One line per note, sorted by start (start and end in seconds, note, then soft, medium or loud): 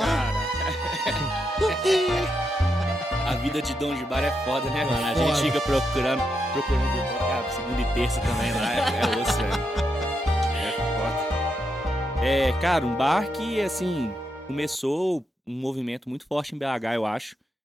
0.02 0.38 G#1 medium
0.02 0.21 D#4 medium
0.02 0.21 G#4 medium
0.02 1.09 B4 loud
0.02 0.21 B4 medium
0.02 0.21 D#5 medium
0.02 0.78 B5 loud
0.54 0.88 D#2 medium
0.54 0.72 D#4 medium
0.54 0.72 G#4 medium
0.54 0.72 B4 medium
0.54 0.72 D#5 medium
0.79 0.98 D#4 medium
0.79 0.97 G#4 medium
0.79 1.28 A#5 loud
0.83 0.98 B4 medium
0.83 0.98 D#5 medium
1.07 1.41 G#1 medium
1.07 1.24 D#4 medium
1.07 1.24 G#4 medium
1.07 1.24 B4 medium
1.07 2.12 D#5 loud
1.07 1.24 D#5 medium
1.30 1.57 G#5 medium
1.54 1.91 D#2 loud
1.54 1.74 D#4 medium
1.54 1.83 D#5 medium
1.59 1.75 G#4 medium
1.59 1.75 B4 medium
1.59 1.75 D#5 medium
1.82 1.99 D#4 medium
1.82 2.00 G#4 medium
1.82 2.00 B4 medium
1.82 2.00 D#5 medium
1.82 2.09 F5 medium
2.07 2.42 A#1 medium
2.07 2.25 D4 medium
2.07 2.25 A#4 medium
2.07 2.25 D5 medium
2.07 3.90 D5 loud
2.07 2.26 F5 medium
2.07 2.82 G5 loud
2.60 2.93 F2 loud
2.60 2.76 D4 medium
2.60 2.77 A#4 medium
2.60 2.77 D5 medium
2.60 2.77 F5 medium
2.85 3.02 D4 medium
2.85 3.02 A#4 medium
2.85 3.02 D5 medium
2.85 3.85 F5 loud
2.85 3.02 F5 medium
3.11 3.45 A#1 loud
3.11 3.27 D4 medium
3.11 3.28 A#4 medium
3.11 3.28 D5 medium
3.11 3.28 F5 medium
3.62 3.97 D2 medium
3.62 3.79 D4 medium
3.62 3.79 A#4 medium
3.62 3.79 D5 medium
3.62 3.79 F5 medium
3.89 4.04 D4 medium
3.89 4.04 A#4 medium
3.89 4.05 D5 medium
3.89 4.05 F5 medium
4.13 4.48 D#2 medium
4.13 8.19 G3 medium
4.13 6.17 D#4 medium
4.13 4.30 G4 medium
4.13 6.17 A#4 medium
4.13 4.31 A#4 medium
4.13 4.31 D#5 medium
4.13 4.63 D#5 loud
4.13 4.27 G5 loud
4.13 4.31 G5 medium
4.27 4.53 G#5 medium
4.52 4.77 A#5 medium
4.65 4.98 A#1 medium
4.65 4.82 G4 medium
4.65 4.82 A#4 medium
4.65 6.19 D5 loud
4.65 4.82 D#5 medium
4.65 4.83 G5 medium
4.78 5.02 A#5 loud
4.93 5.08 G4 medium
4.93 5.08 A#4 medium
4.93 5.08 D#5 medium
4.93 5.08 G5 medium
5.03 5.16 G5 medium
5.16 5.50 D#2 medium
5.16 5.32 G4 medium
5.16 5.33 A#4 medium
5.16 5.41 D#5 medium
5.16 5.33 D#5 medium
5.16 5.33 G5 loud
5.42 5.67 F5 medium
5.65 6.00 A#1 medium
5.65 5.84 G4 medium
5.65 5.84 A#4 medium
5.65 5.84 D#5 medium
5.65 6.06 G5 loud
5.65 5.84 G5 medium
5.94 6.09 G4 medium
5.94 6.10 A#4 medium
5.94 6.10 D#5 medium
5.94 6.10 G5 medium
6.16 6.52 F2 medium
6.16 8.20 F4 medium
6.16 6.35 F4 medium
6.16 6.35 G4 medium
6.16 8.20 C5 medium
6.16 7.23 C5 loud
6.16 6.35 C5 medium
6.16 6.35 F5 medium
6.16 6.24 G5 loud
6.29 6.54 G#5 loud
6.55 6.79 A#5 medium
6.68 7.02 C2 loud
6.68 6.85 F4 medium
6.68 6.86 G4 medium
6.68 6.86 C5 medium
6.68 6.86 F5 medium
6.80 7.05 A#5 loud
6.96 7.11 F4 medium
6.96 7.11 G4 medium
6.96 7.11 C5 medium
6.96 7.12 F5 medium
7.05 7.18 G5 loud
7.18 7.38 F2 medium
7.18 7.36 F4 medium
7.18 7.36 G4 medium
7.18 7.99 A#4 medium
7.18 7.37 C5 medium
7.18 7.44 D#5 loud
7.18 7.37 F5 medium
7.43 7.69 F1 medium
7.43 7.66 F5 medium
7.68 8.17 F5 medium
7.72 7.96 G1 medium
7.72 7.88 F4 medium
7.72 7.88 G4 medium
7.72 7.88 C5 medium
7.72 7.88 F5 medium
7.98 8.20 A#1 medium
7.98 8.13 F4 medium
7.98 8.13 G4 medium
7.98 8.14 C5 medium
7.98 8.13 F5 medium
8.19 10.24 G#3 medium
8.19 10.24 D4 medium
8.19 12.39 A#4 medium
8.19 8.99 G#5 loud
8.23 8.57 A#1 medium
8.23 10.23 G#4 medium
8.23 8.40 G#4 medium
8.23 8.40 A#4 medium
8.23 8.40 D5 medium
8.23 8.41 F5 medium
8.74 9.07 F2 medium
8.74 8.90 G#4 medium
8.74 8.91 A#4 medium
8.74 8.91 D5 medium
8.74 8.91 F5 medium
8.97 9.15 G#4 medium
8.97 9.15 A#4 medium
8.97 9.16 D5 medium
8.97 9.50 G5 loud
9.01 9.16 F5 medium
9.24 9.59 A#1 loud
9.24 9.40 G#4 medium
9.24 9.41 A#4 medium
9.24 9.41 D5 medium
9.24 9.41 F5 medium
9.48 9.73 F5 medium
9.73 10.09 D2 medium
9.73 9.92 G#4 medium
9.73 9.92 A#4 medium
9.73 10.01 D5 medium
9.73 9.92 D5 medium
9.73 9.92 F5 medium
9.99 10.17 G#4 medium
9.99 10.17 A#4 medium
9.99 10.18 D5 medium
9.99 10.26 F5 loud
9.99 10.18 F5 medium
10.25 10.60 D#2 medium
10.25 12.42 G3 medium
10.25 12.42 D#4 medium
10.25 10.43 G4 medium
10.25 10.43 A#4 medium
10.25 10.43 D#5 medium
10.25 10.51 G5 loud
10.25 10.43 G5 medium
10.30 11.33 A#4 loud
10.52 11.05 F5 medium
10.78 11.12 A#1 loud
10.78 10.95 G4 soft
10.78 10.95 A#4 medium
10.78 10.95 D#5 medium
10.78 10.95 G5 medium
11.04 11.20 G4 medium
11.04 11.20 A#4 medium
11.04 11.86 D#5 medium
11.04 11.21 D#5 medium
11.04 11.21 G5 medium
11.30 11.49 D#2 medium
11.30 11.47 G4 medium
11.30 11.48 A#4 medium
11.30 11.89 C5 loud
11.30 11.48 D#5 medium
11.30 11.48 G5 medium
11.58 11.83 A#1 medium
11.85 12.12 C2 medium
11.85 12.03 G4 medium
11.85 12.04 A#4 medium
11.85 12.14 A#4 medium
11.85 12.04 D#5 medium
11.85 12.04 G5 medium
12.15 12.41 D2 medium
12.15 12.33 G4 medium
12.15 12.42 A#4 medium
12.15 12.34 A#4 medium
12.15 12.34 D#5 medium
12.15 12.34 G5 medium
12.40 14.75 G4 medium
12.40 14.75 A#4 medium
12.44 14.75 D#2 medium
12.44 14.75 G3 medium
12.44 14.75 D#4 medium
12.44 14.75 A#4 medium
12.50 14.75 D#5 medium
12.54 14.75 G5 medium